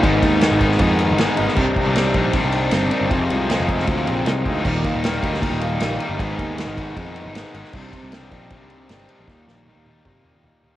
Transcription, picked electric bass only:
X:1
M:4/4
L:1/16
Q:1/4=156
K:Eb
V:1 name="Picked electric bass" clef=bass
A,,,2 E,,3 A,,,3 F,,3 A,,,2 z A,,, z | C,,2 z C,,3 B,,,3 C,,3 G,,,2 z G,,, | F,,,2 C,,3 F,,,3 D,,2 B,,,2 C,,2 D,,2 | E,,,2 z E,,,3 D,,3 E,,,3 B,,,2 z G,,, |
A,,,2 E,,3 A,,,3 F,,3 A,,,2 z A,,, z | C,,2 z C,,3 B,,,3 C,,3 G,,,2 z B,,, | E,,2 B,,,3 E,,3 C,3 E,,2 z E,, z |]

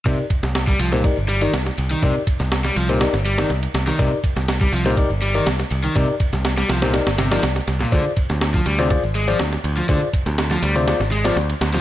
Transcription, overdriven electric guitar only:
X:1
M:4/4
L:1/16
Q:1/4=122
K:Cm
V:1 name="Overdriven electric guitar" clef=bass
C, z4 G, F, B,, z2 G, E, z3 E, | C, z4 G, F, B,, z2 G, E, z3 E, | C, z4 G, F, B,, z2 G, E, z3 E, | C, z4 G, F, B,, z2 C, F, z3 B,, |
D, z4 F, G, C, z2 A, F, z3 F, | D, z4 F, G, C, z2 A, F, z3 F, |]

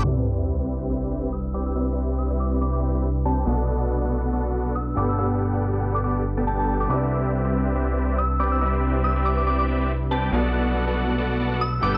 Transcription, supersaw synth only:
X:1
M:4/4
L:1/16
Q:"Swing 16ths" 1/4=140
K:Clyd
V:1 name="Supersaw synth"
[CGBde]4- [CGBde] [CGBde]3 [CGBde]2 [CGBde] [CGBde] z2 [CGBdg]2 | [CGBde]4- [CGBde] [CGBde]3 [CGBde]2 [CGBde] [CGBde] z2 [CGBdg]2 | [B,FAdf]4- [B,FAdf] [B,FAdf]3 [B,FAdf]2 [B,FAdf] [B,FAdf] z2 [B,GAdg]2 | [B,GAdf]4- [B,GAdf] [B,GAdf]3 [B,GAdf]2 z [B,GAda] [B,GAdg]3 [B,GAdg] |
[CGBde]4- [CGBde] [CGBde]3 [CGBde]2 [CGBde] [CGBde] z2 [CGBdg]2 | [CGBde]4- [CGBde] [CGBde]3 [CGBde]2 [CGBde] [CGBde] z2 [CGBdg]2 | [B,FAdf]4- [B,FAdf] [B,FAdf]3 [B,FAdf]2 [B,FAdf] [B,FAdf] z2 [B,GAdg]2 |]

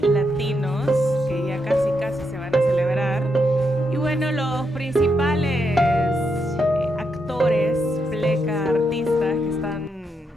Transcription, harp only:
X:1
M:3/4
L:1/8
Q:1/4=73
K:Dblyd
V:1 name="Harp" clef=bass
D, A, D _F3 | C, A, C E3 | F,, C, E, A,3 | E, C E, B, E G |]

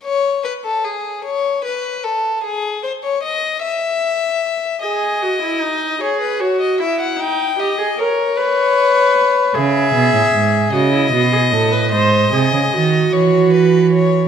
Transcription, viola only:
X:1
M:6/8
L:1/16
Q:3/8=50
K:C#m
V:1 name="Viola"
z12 | z12 | G2 F E D2 G2 F2 E2 | D2 =G ^G ^A2 B6 |
G6 F E F G A B | ^B2 G2 F8 |]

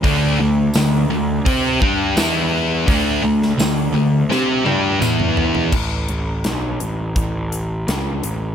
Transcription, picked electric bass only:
X:1
M:4/4
L:1/8
Q:1/4=84
K:D
V:1 name="Picked electric bass" clef=bass
D,, D,, D,, D,, =C, G,, E,,2 | D,, D,, D,, D,, =C, G,, E,,2 | [K:A] A,,, A,,, B,,, A,,, A,,,2 C,, A,,, |]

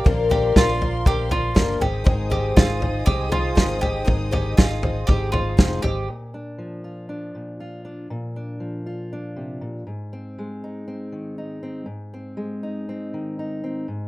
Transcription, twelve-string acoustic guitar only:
X:1
M:4/4
L:1/8
Q:1/4=119
K:Bbmix
V:1 name="Twelve-string acoustic guitar"
[B,,D,F,B,DB] [B,,D,F,B,DB]2 [F,B,DB] [F,B,DB] [F,B,DB] [B,,D,F,B,DB] [A,CEA] | [A,,E,A,CEA] [A,,E,A,CEA]2 [A,CEA] [A,CEA] [A,CEA] [A,,E,A,CEA] [A,CEA] | [A,,E,A,CEA] [A,,E,A,CEA]2 [A,CEA] [A,CEA] [A,CEA] [A,,E,A,CEA] [A,CEA] | z8 |
z8 | z8 | z8 |]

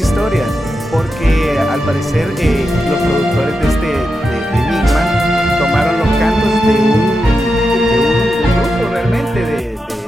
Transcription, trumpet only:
X:1
M:4/4
L:1/16
Q:1/4=100
K:Dphr
V:1 name="Trumpet"
d4 A2 B c d6 z2 | f8 e4 g2 a g | f8 a8 | b8 f4 z4 |]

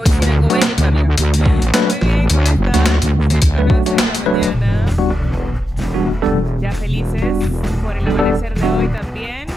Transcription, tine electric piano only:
X:1
M:4/4
L:1/16
Q:"Swing 16ths" 1/4=107
K:Em
V:1 name="Tine electric piano"
z3 [F,A,DF] z6 [F,A,DF] z [F,A,DB] z3 | z3 [F,A,DF]2 z4 [F,A,DB] [F,A,DF] [F,A,DF] z2 [F,A,DB]2 | z3 [G,B,DF] z6 [G,B,DF] z [G,B,DA] z3 | z3 [G,B,DF]2 z4 [G,B,DA] [G,B,DA] z2 [G,B,DF]2 z |]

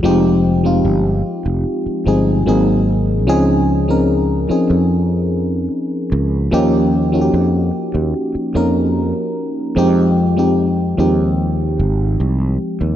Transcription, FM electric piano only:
X:1
M:4/4
L:1/16
Q:1/4=74
K:Fm
V:1 name="FM electric piano"
[F,A,CEG]2 z [F,A,CEF]4- [F,A,CEF] z2 [F,A,CEA]2 [_G,B,CEA]3 z | [F,CDEA]2 z [F,CDEB]2 z [F,CDEA]4- [F,CDEA] z4 z | [F,B,DEG]2 z [F,B,DE_G=G]4- [F,B,DE_G=G] z2 [F,B,DEB]4 z2 | [F,A,CEG]2 z [F,A,CEG]2 z [F,A,CEG]4- [F,A,CEG] z4 z |]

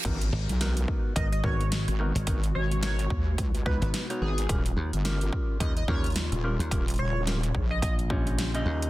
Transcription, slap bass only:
X:1
M:4/4
L:1/16
Q:"Swing 16ths" 1/4=108
K:G#dor
V:1 name="Slap bass" clef=bass
z2 G,,, z4 z G,,,2 G,,,3 z2 G,,, | z8 z3 G,,, z4 | z2 D,, z4 z D,,2 D,,3 z2 D,, | z8 A,,,6 D,,2 |]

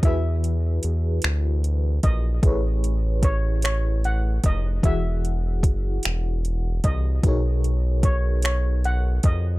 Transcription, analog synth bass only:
X:1
M:6/8
L:1/8
Q:3/8=50
K:Elyd
V:1 name="Analog synth bass" clef=bass
E,,2 E,, =D,,2 A,,, | =A,,,4- A,,, ^E,,, | E,,,2 F,,, E,,,2 =C,, | B,,,4- B,,, ^E,, |]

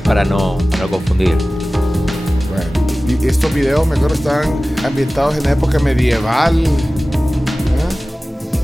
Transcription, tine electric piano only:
X:1
M:4/4
L:1/16
Q:"Swing 16ths" 1/4=89
K:Cphr
V:1 name="Tine electric piano"
[F,EGA]6 z [F,EGA]3 [F,EGA]4 z2 | [C,B,=DE]6 z [C,B,DE]3 [C,B,DE]4 z2 | [C,B,=DE]6 z [C,B,DE]3 [C,B,DE]4 z2 |]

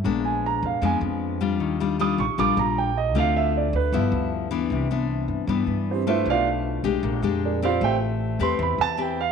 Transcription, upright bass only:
X:1
M:4/4
L:1/16
Q:1/4=154
K:C
V:1 name="Upright bass" clef=bass
_B,,,6 F,, z F,,2 F,,6 | _E,,6 _B,,, z B,,,2 B,,,6 | D,,6 D,,2 G,,,2 D,,6 | C,,6 G,,2 G,,2 G,,6 |
B,,,6 B,,,2 _B,,,2 F,,6 | A,,,6 E,,2 E,,2 E,,6 |]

